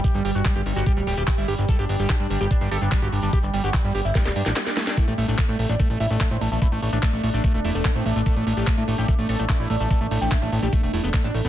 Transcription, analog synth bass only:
\new Staff \with { instrumentName = "Analog synth bass" } { \clef bass \time 4/4 \key g \mixolydian \tempo 4 = 146 r16 g,,16 g,,16 g,,16 r16 g,,16 g,,16 g,,16 r16 d,,16 d,,16 d,,16 r16 g,,16 g,,16 g,,16 | r16 g,,16 g,,16 g,,16 r16 g,16 g,,16 g,,16 r16 g,,16 g,,16 g,,16 r16 g,,16 g,,16 g,,16 | r16 g,,16 g,,16 g,,16 r16 g,,16 g,,16 g,,16 r16 d,,16 g,16 a,,16 r4 | r16 a,,16 a,,16 a,,16 r16 a,16 a,,16 a,,16 r16 a,,16 a,,16 a,,16 r16 a,,16 a,,16 a,,16 |
r16 a,,16 a,,16 a,,16 r16 a,,16 a,,16 a,,16 r16 e,,16 e,,16 e,,16 r16 a,,16 a,,16 a,,16 | r16 a,,16 a,,16 a,,16 r16 a,16 a,,16 a,,16 r16 a,,16 a,,16 a,,16 r16 a,,16 a,,16 a,,16 | r16 a,,16 a,,16 a,,16 r16 a,,16 a,,16 a,,16 r16 e,,16 e,,16 e,,16 r16 a,,16 a,,16 a,,16 | }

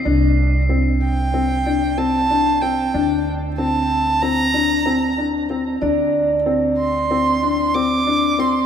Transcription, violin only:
\new Staff \with { instrumentName = "Violin" } { \time 9/8 \key c \dorian \tempo 4. = 62 r4. g''4. a''4 g''8~ | g''8 r8 a''4 bes''4. r4 | r4. c'''4. d'''4 c'''8 | }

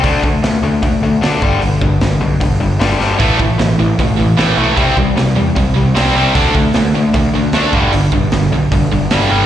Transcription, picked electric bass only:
\new Staff \with { instrumentName = "Picked electric bass" } { \clef bass \time 4/4 \key g \lydian \tempo 4 = 152 d,8 d,8 d,8 d,8 d,8 d,8 d,8 g,,8 | g,,8 g,,8 g,,8 b,,8 g,,8 g,,8 g,,8 g,,8 | a,,8 a,,8 a,,8 a,,8 a,,8 a,,8 a,,8 b,,8 | c,8 c,8 c,8 e,8 c,8 c,8 c,8 c,8 |
d,8 d,8 d,8 d,8 d,8 d,8 d,8 g,,8 | g,,8 g,,8 g,,8 b,,8 g,,8 g,,8 g,,8 g,,8 | }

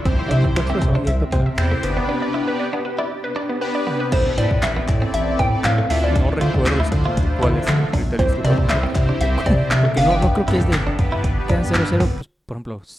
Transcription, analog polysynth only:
\new Staff \with { instrumentName = "Analog polysynth" } { \time 4/4 \key g \mixolydian \tempo 4 = 118 <c' e' g' c''>4. r4. <c' e' g' c''>8 <b d' g' b'>8~ | <b d' g' b'>4 r2 <b d' g' b'>8. r16 | <c' e' a' b'>8 <c' e' a' b'>8. r16 <c' e' a' d''>4. r8 <d' e' f' a'>8~ | <d' e' f' a'>8 <d' e' f' c''>8. r16 <d' e' f' c''>4. r4 |
<c' e' g' c''>8 <c' e' g' c''>8. r16 <c' e' g' c''>4. r8 <b d' g' b'>8~ | <b d' g' b'>8 <b d' g' a'>8. r16 <b d' g' b'>4. r4 | }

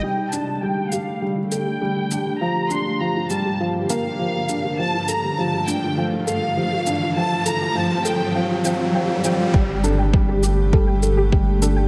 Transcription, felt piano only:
\new Staff \with { instrumentName = "Felt piano" } { \clef bass \time 4/4 \key g \minor \tempo 4 = 101 g8 d'8 g8 g'8 g8 a'8 g8 d'8 | f8 d'8 f8 g8 f8 bes8 f8 d'8 | f8 a'8 f8 d'8 f8 a'8 f8 d'8 | f8 a'8 f8 a'8 f8 f8 f8 f8 |
g8 d'8 g8 g'8 g8 a'8 g8 d'8 | }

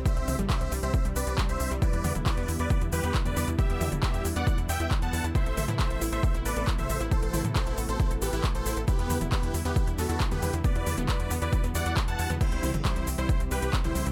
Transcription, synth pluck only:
\new Staff \with { instrumentName = "Synth pluck" } { \time 4/4 \key e \minor \tempo 4 = 136 g16 c'16 c'16 g16 c'16 c'16 g16 c'16 c'16 g16 c'16 c'16 g16 c'16 c'16 g16 | e'16 e'16 b16 e'16 e'16 b16 e'16 e'16 b16 e'16 e'16 b16 e'16 e'16 b16 e'16 | e'16 b16 e'16 e'16 b16 e'16 e'16 b16 e'16 e'16 b16 e'16 e'16 b16 e'16 e'16 | e'16 a'16 a'16 e'16 a'16 a'16 e'16 a'16 a'16 e'16 a'16 a'16 e'16 a'16 a'16 e'16 |
a'16 a'16 e'16 a'16 a'16 e'16 a'16 a'16 e'16 a'16 a'16 e'16 a'16 a'16 e'16 a'16 | e'16 b16 e'16 e'16 b16 e'16 e'16 b16 e'16 e'16 b16 e'16 r16 b16 e'16 e'16 | b16 e'16 e'16 b16 e'16 e'16 b16 e'16 e'16 b16 e'16 e'16 r16 e'16 e'16 b16 | c'16 g16 c'16 c'16 g16 c'16 c'16 g16 c'16 c'16 g16 c'16 c'16 g16 c'16 c'16 | }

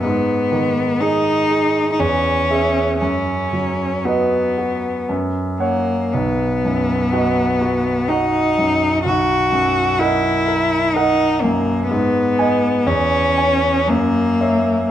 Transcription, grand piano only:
\new Staff \with { instrumentName = "Grand piano" } { \time 3/4 \key b \major \tempo 4 = 61 gis,8 dis8 <gis' dis''>8 gis'8 e,8 <gis' e''>8 | fis,8 fis8 <fis' b' dis''>8 fis'8 fis,8 <cis'' fis''>8 | b,,8 fis,8 <fis' dis'' fis''>8 fis'8 <fis' dis'' fis''>8 fis,8 | b,,8 fis,8 <ais' dis'' fis''>8 ais'8 <ais' dis'' fis''>8 fis,8 |
gis,8 <dis'' gis''>8 e,8 <cis'' gis''>8 fis,8 <cis'' e''>8 | }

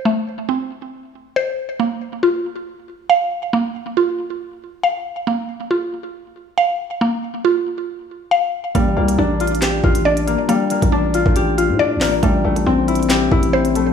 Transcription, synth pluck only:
\new Staff \with { instrumentName = "Synth pluck" } { \time 4/4 \key bes \lydian \tempo 4 = 138 <a c' c''>4 c'2 c''4 | bes4 f'2 f''4 | bes4 f'2 f''4 | bes4 f'2 f''4 |
bes4 f'2 f''4 | bes4 d'2 d''4 | bes4 d'2 d''4 | a4 c'2 c''4 | }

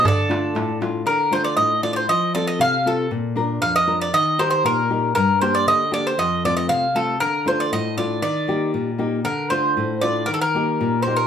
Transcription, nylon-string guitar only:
\new Staff \with { instrumentName = "Nylon-string guitar" } { \time 2/4 \key d \phrygian \tempo 4 = 117 d8 <a d' f'>8 a,8 <a d' f'>8 | d8 <a d' f'>8 a,8 <a d' f'>8 | f8 <c' f' a'>8 c8 <c' f' a'>8 | bes,8 <d' f' bes'>8 f,8 <d' f' bes'>8 |
ees8 <ees' g' bes'>8 bes,8 <ees' g' bes'>8 | g,8 <bes d' g'>8 d8 <bes d' g'>8 | f,8 <a c' f'>8 c8 <a c' f'>8 | d8 <a d' f'>8 a,8 <a d' f'>8 |
ees8 <bes ees' g'>8 bes,8 <bes ees' g'>8 | d8 <a d' f'>8 a,8 <a d' f'>8 | ees8 <bes ees' g'>8 bes,8 <bes ees' g'>8 | }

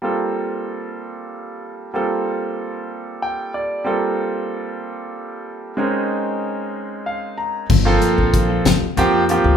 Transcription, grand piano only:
\new Staff \with { instrumentName = "Grand piano" } { \time 6/8 \key g \minor \tempo 4. = 63 << { r2. | r2 g''8 d''8 | r2. | r2 f''8 bes''8 |
r2. | } \\ { <g bes c' f' a'>2. | <g bes c' f' a'>2. | <g bes c' f' a'>2. | <aes c' des' ees' bes'>2. |
r16 <f bes c' a'>4~ <f bes c' a'>16 r8 <f bes c' g'>8 <f bes c' g'>8 | } >> }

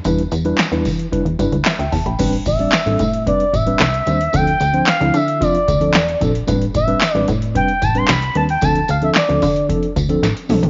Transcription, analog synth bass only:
\new Staff \with { instrumentName = "Analog synth bass" } { \clef bass \time 4/4 \key a \minor \tempo 4 = 112 e,8 e,8 r16 e,16 e8 r16 e,16 g,16 d,16 r16 d,16 e,16 bes,,16 | a,,8 a,,8 r16 a,,16 a,8. r16 a,,8 c,8 dis,8 | d,8 d,8 r16 d,16 d8. r16 d,8 e,8 bes,,8 | a,,8 a,,8 r16 a,,16 a,8. r16 a,,8 c,8 dis,8 |
d,8 d,8 r16 d,16 d8. r16 d,8 a,,16 r16 b,,16 bes,,16 | }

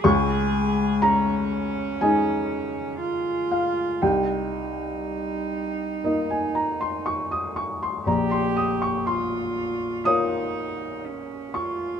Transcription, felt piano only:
\new Staff \with { instrumentName = "Felt piano" } { \time 4/4 \key bes \dorian \tempo 4 = 60 << { des'''4 bes''4 aes''4. f''8 | g''2~ g''16 aes''16 bes''16 c'''16 des'''16 ees'''16 des'''16 c'''16 | bes''16 c'''16 ees'''16 des'''16 c'''4 ees'''4. des'''8 | } \\ { des,2 <aes ees' ees''>2 | c,2 <bes ees' ees''>2 | bes,,2 <bes f' des''>2 | } >> }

